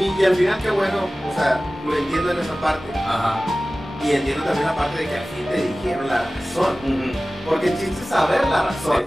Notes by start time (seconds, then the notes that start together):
Already playing: D#3 G3 A#3 D#4
0.07 D#2 A#5, kick
0.32 D#2, snare, open hi-hat
0.59 D2 D3 F3 A#3 D4, kick
0.85 F2 F5, open hi-hat
1.13 D2
1.23 G5
1.36 D#2 A5, snare, open hi-hat
1.64 kick
1.87 F2 C6, open hi-hat
1.91 F1 C3 D#3 A3 D#4
2.13 F1 D#6, kick
2.42 F1, snare, open hi-hat
2.68 F1, kick
2.89 F5
2.94 G1 G2 D3 G3 A#3 G5, kick, open hi-hat
2.98 D4
3.35 A5
3.47 D2 A#5, snare, open hi-hat
3.74 kick
3.99 D#2 D#3 G3 A#3 D#4 F5, open hi-hat
4.26 D#2, kick
4.41 G5
4.53 D#2 A5, snare, open hi-hat
4.78 D2 D3 F3 A#3 D4, kick
5.05 F2 D5, open hi-hat
5.31 D2
5.46 D#5
5.56 G2, snare, open hi-hat
5.83 F5, kick
6.09 F1 F2 C3 D#3 A3 D#4, open hi-hat
6.35 F1, kick
6.61 F1, snare, open hi-hat
6.87 F#1, kick
7.13 G1 G2 D3 G3 A#3 D4 D5, kick, open hi-hat
7.51 D#5
7.64 G1 F5, snare, open hi-hat
7.92 kick
8.14 D#2 D#3 G3 G5, open hi-hat
8.19 A#3 D#4
8.42 D#2 A#5, kick
8.70 C#2, snare, open hi-hat
8.95 D3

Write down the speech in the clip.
y, y al final qué bueno, o sea, lo entiendo en esa parte. Ajá. Y entiendo también la parte de que al fin te dijeron la razón. Ujú. Porque el chiste es saber la razón.